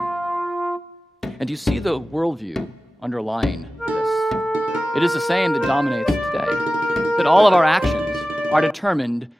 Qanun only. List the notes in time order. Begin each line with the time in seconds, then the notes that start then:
Already playing: F4
3.88 A4
4.55 A4
4.68 C5
4.75 A#4
5.63 C5
6.08 D5
6.52 A#4
6.60 A#4
6.66 A#4
6.74 A#4
6.82 A#4
6.89 A#4
6.97 A#4
7.05 A#4
7.18 A#4
7.36 C5 D5
7.54 C5
7.82 D5
7.91 D5
7.99 D5
8.07 D5
8.14 D5
8.21 D5
8.30 D5
8.38 D5
8.44 D5
8.51 D5
8.58 D5
8.66 D5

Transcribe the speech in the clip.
And do you see the worldview underlying this? It is the same that dominates today that all of our actions are determined